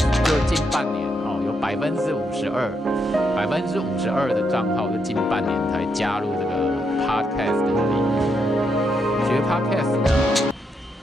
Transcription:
0.00 0.54 A#1 medium
0.00 0.82 G#3 medium
0.00 0.83 C#4 medium
0.00 0.84 D#4 medium
0.00 0.85 F4 medium
0.00 0.82 C5 medium
0.00 0.85 C5 medium
0.00 0.82 D#5 medium
0.00 0.86 D#5 medium
0.00 0.81 G#5 medium
0.00 0.86 D#6 medium
0.13 clap soft
0.13 shaker soft
0.26 clap loud
0.26 shaker soft
0.42 kick medium
0.54 0.68 G#1 medium
0.54 shaker medium
0.72 shaker soft
0.82 2.82 G#3 medium
0.82 2.82 C#4 medium
0.82 3.13 C#4 medium
0.82 2.83 D#4 medium
0.82 2.83 F4 medium
0.82 3.13 G#4 medium
0.82 5.42 C5 medium
0.82 3.13 F5 medium
0.82 shaker soft
0.86 2.84 C5 medium
1.13 shaker medium
1.29 shaker soft
1.43 shaker soft
1.71 shaker medium
1.87 shaker soft
1.98 3.17 C5 medium
1.98 shaker soft
2.29 shaker medium
2.45 shaker soft
2.58 shaker soft
2.85 3.11 G#3 medium
2.85 3.11 C#4 medium
2.85 3.12 D#4 medium
2.85 3.12 F4 medium
2.85 3.12 C5 medium
2.85 shaker medium
3.02 shaker soft
3.13 5.13 F#3 medium
3.13 5.44 F#3 medium
3.13 5.13 C4 medium
3.13 5.14 D#4 medium
3.13 5.44 D#4 medium
3.13 5.15 F4 medium
3.13 4.26 D#5 medium
3.13 5.44 F5 medium
3.18 5.15 A#4 medium
3.44 shaker medium
3.60 shaker soft
3.74 shaker soft
4.02 shaker medium
4.18 shaker soft
4.30 5.13 C5 medium
4.30 shaker soft
4.60 shaker medium
4.76 shaker soft
4.88 shaker soft
5.15 5.42 F#3 medium
5.15 5.42 C4 medium
5.15 5.42 D#4 medium
5.15 5.43 F4 medium
5.15 5.43 A#4 medium
5.15 shaker medium
5.34 shaker soft
5.44 7.43 G#3 medium
5.44 7.44 C#4 medium
5.44 10.04 C#4 medium
5.44 7.44 D#4 medium
5.44 7.45 F#4 medium
5.44 10.03 G#4 medium
5.44 10.03 A#4 medium
5.44 7.74 F#5 medium
5.44 shaker soft
5.48 7.46 A#4 medium
5.75 shaker medium
5.91 shaker soft
6.04 shaker soft
6.33 shaker medium
6.48 shaker soft
6.61 shaker soft
6.90 shaker medium
7.06 shaker soft
7.19 shaker soft
7.46 7.72 G#3 medium
7.46 7.73 C#4 medium
7.46 7.73 D#4 medium
7.46 7.73 F#4 medium
7.46 7.73 A#4 medium
7.46 shaker medium
7.63 shaker soft
7.74 9.17 A#2 medium
7.74 9.17 G#3 medium
7.74 9.18 C#4 medium
7.74 9.18 D#4 medium
7.74 9.18 F4 medium
7.74 10.05 C5 medium
7.74 10.05 D#5 medium
7.74 shaker soft
7.78 9.19 C5 medium
8.05 shaker medium
8.21 shaker soft
8.34 shaker soft
8.63 shaker medium
8.79 shaker soft
8.92 shaker soft
9.18 10.03 A#2 medium
9.18 10.03 G#3 medium
9.18 10.03 C#4 medium
9.18 10.04 D#4 medium
9.18 10.04 F4 medium
9.18 shaker medium
9.22 10.05 C5 medium
9.36 shaker soft
9.49 shaker soft
9.78 shaker medium
9.94 shaker soft
10.04 10.19 C#2 loud
10.04 10.51 G#3 medium
10.04 10.51 C#4 medium
10.04 10.51 D#4 medium
10.04 10.51 F4 medium
10.04 10.51 G#4 medium
10.04 10.51 A#4 medium
10.04 10.51 C#5 loud
10.04 10.51 F5 medium
10.04 10.51 A#5 medium
10.04 10.51 C6 medium
10.04 kick loud
10.04 downlifter medium
10.04 shaker soft
10.08 10.51 G#4 medium
10.36 shaker medium

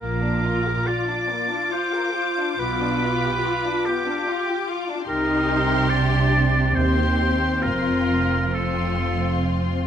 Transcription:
0.00 0.73 A#1 soft
0.00 0.72 A#2 soft
0.00 0.18 A#3 soft
0.00 5.04 F4 soft
0.00 0.89 A#4 soft
0.00 5.05 D6 soft
0.21 0.43 D4 soft
0.43 0.65 F4 soft
0.66 0.87 A#4 soft
0.87 1.08 F4 soft
0.87 1.74 D5 soft
1.08 1.29 D4 soft
1.29 1.51 A#3 soft
1.49 1.71 D4 soft
1.72 1.94 F4 soft
1.72 2.52 C5 soft
1.94 2.15 A#4 soft
2.14 2.36 F4 soft
2.38 2.60 D4 soft
2.52 2.61 C5 soft
2.59 3.32 B1 soft
2.59 3.31 B2 soft
2.59 2.80 B3 soft
2.59 3.87 B4 soft
2.81 3.03 D4 soft
3.03 3.24 F4 soft
3.24 3.45 G4 soft
3.44 3.65 F4 soft
3.66 3.86 D4 soft
3.86 4.07 B3 soft
3.86 4.67 G4 soft
4.07 4.27 D4 soft
4.26 4.47 F4 soft
4.48 4.68 G4 soft
4.69 4.88 F4 soft
4.89 5.09 D4 soft
5.08 6.72 C2 soft
5.08 6.72 C3 soft
5.08 5.87 D#4 soft
5.08 6.72 G4 soft
5.08 5.91 A#4 medium
5.08 6.72 C6 soft
5.90 6.76 D4 soft
5.90 6.77 D5 medium
6.75 7.63 D#2 soft
6.75 7.61 C4 soft
6.75 7.63 G4 soft
6.75 7.64 C5 soft
6.75 7.61 C6 soft
7.63 9.86 F1 soft
7.63 9.86 F2 soft
7.63 8.52 C4 soft
7.63 8.53 F4 soft
7.63 8.56 A#4 soft
7.63 8.53 C6 soft
8.53 9.86 C4 soft
8.53 9.86 F4 soft
8.53 9.47 A4 soft
8.53 9.86 C6 soft

